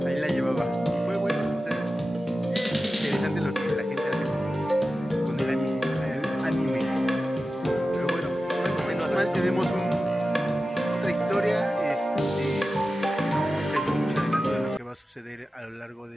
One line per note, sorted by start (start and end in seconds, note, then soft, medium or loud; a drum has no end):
0.00 0.52 F3 medium
0.00 0.53 F4 medium
0.00 0.54 A4 medium
0.00 0.55 C5 medium
0.00 0.10 C5 medium
0.00 shaker medium
0.17 shaker medium
0.29 0.52 C2 medium
0.29 0.45 C5 medium
0.29 kick loud
0.29 shaker medium
0.55 0.80 A#1 medium
0.55 2.79 A#3 medium
0.55 2.80 A#4 medium
0.55 2.81 D5 medium
0.55 kick medium
0.55 shaker medium
0.60 2.81 F5 medium
0.73 shaker medium
0.86 1.21 A#1 loud
0.86 0.95 D5 loud
0.86 kick loud
0.86 shaker medium
1.14 1.23 D5 medium
1.14 shaker medium
1.29 1.52 D2 medium
1.29 cross-stick loud
1.29 shaker medium
1.43 1.58 A#4 medium
1.43 kick medium
1.43 shaker medium
1.71 2.16 A#1 medium
1.71 cross-stick medium
1.71 shaker medium
1.87 shaker medium
1.99 kick medium
1.99 shaker medium
2.15 2.22 A#4 medium
2.27 2.50 A#1 medium
2.27 shaker soft
2.43 2.50 C5 medium
2.43 shaker medium
2.56 snare medium
2.56 shaker medium
2.65 snare medium
2.71 2.81 G1 medium
2.71 2.84 C5 medium
2.71 snare medium
2.84 2.93 A#4 medium
2.84 snare medium
2.84 shaker medium
2.94 snare loud
2.99 3.10 F1 medium
2.99 snare medium
2.99 shaker medium
3.10 3.47 G1 loud
3.10 5.34 G3 medium
3.10 5.36 G3 medium
3.10 5.34 D4 medium
3.10 5.37 D4 medium
3.10 5.35 G4 medium
3.10 5.36 A#4 medium
3.10 5.37 A5 medium
3.10 kick loud
3.10 shaker medium
3.15 5.36 A#4 medium
3.41 3.49 G4 medium
3.41 shaker medium
3.56 3.63 A#4 medium
3.56 cross-stick loud
3.56 shaker medium
3.64 3.69 A#4 medium
3.69 3.99 A4 loud
3.69 3.78 C5 medium
3.69 kick medium
3.69 shaker medium
3.97 4.72 A#4 medium
3.97 4.06 D5 medium
3.97 cross-stick medium
3.97 shaker medium
4.13 4.23 A1 medium
4.13 cross-stick medium
4.13 shaker medium
4.25 4.60 G1 medium
4.25 kick medium
4.25 shaker medium
4.54 4.63 A#4 medium
4.54 shaker medium
4.69 5.12 C5 loud
4.69 shaker medium
4.82 5.04 D2 loud
4.82 4.98 A#4 medium
4.82 kick medium
4.82 shaker medium
5.10 5.33 A1 medium
5.10 5.40 A#4 medium
5.10 kick medium
5.10 shaker medium
5.26 shaker medium
5.36 5.73 C2 loud
5.36 7.60 C3 medium
5.36 7.63 C3 medium
5.36 7.61 C4 medium
5.36 7.63 C4 medium
5.36 7.63 D#4 medium
5.36 7.63 G4 medium
5.36 7.33 G4 medium
5.36 7.62 G4 medium
5.36 5.47 C5 loud
5.36 kick loud
5.36 shaker medium
5.42 7.63 D#5 medium
5.67 5.76 A#4 medium
5.67 shaker medium
5.82 6.05 D#2 loud
5.82 cross-stick loud
5.82 shaker medium
5.95 6.11 C5 medium
5.95 kick medium
5.95 shaker medium
6.24 6.69 C2 medium
6.24 cross-stick medium
6.24 shaker medium
6.39 shaker medium
6.52 kick medium
6.52 shaker medium
6.68 6.75 C5 medium
6.80 7.15 C2 medium
6.80 shaker medium
6.96 7.03 A#4 medium
6.96 shaker medium
7.08 cross-stick loud
7.08 shaker medium
7.24 7.31 C5 medium
7.37 7.46 G4 medium
7.37 kick medium
7.37 shaker medium
7.52 shaker medium
7.63 8.00 F1 loud
7.63 9.58 F3 medium
7.63 9.61 F3 medium
7.63 9.59 F4 medium
7.63 12.14 F4 medium
7.63 9.61 A4 medium
7.63 9.60 A4 medium
7.63 9.61 C5 medium
7.63 kick loud
7.63 shaker medium
7.68 9.61 C5 medium
7.94 8.02 G4 medium
7.94 shaker medium
8.09 8.16 A4 medium
8.09 cross-stick loud
8.09 shaker medium
8.22 8.30 C5 medium
8.22 kick loud
8.22 shaker medium
8.50 8.59 D5 medium
8.50 cross-stick medium
8.50 open hi-hat medium
8.50 shaker medium
8.66 8.76 G1 medium
8.66 cross-stick medium
8.66 shaker medium
8.78 9.13 F1 loud
8.78 kick medium
8.78 shaker medium
9.07 9.15 C5 medium
9.07 shaker soft
9.22 shaker medium
9.35 9.57 C2 medium
9.35 9.50 C5 medium
9.35 kick loud
9.35 shaker medium
9.61 9.86 A#1 loud
9.61 11.85 A#3 medium
9.61 12.15 A#3 medium
9.61 12.15 D4 medium
9.61 11.85 A#4 medium
9.61 9.71 C#5 medium
9.61 kick medium
9.61 open hi-hat medium
9.61 shaker soft
9.66 11.19 F5 medium
9.71 11.04 D5 medium
9.79 shaker medium
9.92 10.26 A#1 loud
9.92 10.00 D5 loud
9.92 kick loud
9.92 shaker medium
10.20 10.29 F5 medium
10.20 shaker medium
10.35 10.58 D2 medium
10.35 cross-stick loud
10.35 shaker medium
10.48 10.64 D5 medium
10.48 kick medium
10.48 shaker medium
10.77 11.21 A#1 medium
10.77 11.03 C5 medium
10.77 cross-stick medium
10.77 open hi-hat medium
10.77 shaker medium
10.92 shaker medium
11.05 11.19 D5 medium
11.05 kick medium
11.05 shaker medium
11.20 11.27 A#4 medium
11.20 11.59 F5 medium
11.33 11.56 A#1 loud
11.33 shaker medium
11.49 11.56 C5 medium
11.49 shaker medium
11.61 11.88 G5 medium
11.77 11.84 D5 medium
11.90 11.98 A#4 medium
11.90 12.16 F5 medium
12.15 12.53 G1 loud
12.15 14.39 G3 medium
12.15 14.42 G3 medium
12.15 14.40 D4 medium
12.15 14.42 D4 medium
12.15 14.42 G4 medium
12.15 14.41 G4 medium
12.15 14.42 A#4 medium
12.15 kick loud
12.15 downlifter medium
12.15 shaker medium
12.20 14.42 A#4 medium
12.46 12.55 G4 medium
12.46 shaker medium
12.62 12.69 A#4 medium
12.62 cross-stick loud
12.62 shaker medium
12.74 12.83 C5 medium
12.74 13.04 A5 medium
12.74 kick loud
12.74 shaker medium
13.03 13.12 D5 medium
13.03 13.33 G5 medium
13.03 cross-stick loud
13.03 open hi-hat medium
13.03 shaker medium
13.18 13.29 A1 medium
13.18 cross-stick medium
13.18 shaker medium
13.31 13.66 G1 loud
13.31 13.77 A#5 medium
13.31 kick medium
13.31 shaker medium
13.59 13.68 A#4 medium
13.59 shaker medium
13.75 14.18 C6 loud
13.75 shaker medium
13.88 14.10 D2 medium
13.88 14.04 A#4 medium
13.88 kick loud
13.88 shaker medium
14.16 14.38 A1 medium
14.16 14.33 D6 loud
14.16 kick loud
14.16 open hi-hat medium
14.16 shaker medium
14.32 14.77 D#6 loud
14.32 shaker medium
14.42 14.77 C2 loud
14.42 14.77 C3 medium
14.42 14.77 C4 medium
14.42 14.77 D#4 medium
14.42 14.77 G4 medium
14.42 14.53 C5 loud
14.42 kick loud
14.42 shaker medium
14.47 14.77 D#5 medium
14.73 14.77 A#4 medium
14.73 shaker medium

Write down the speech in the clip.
Ahí la llevaba. Y fue bueno, o sea, es interesante lo que la gente hace con los con el anime. el anime. Pero bueno, One continúa, Punch Man continúa. tenemos un otra historia, este no se ve mucho adelanto de lo que va a suceder a lo largo de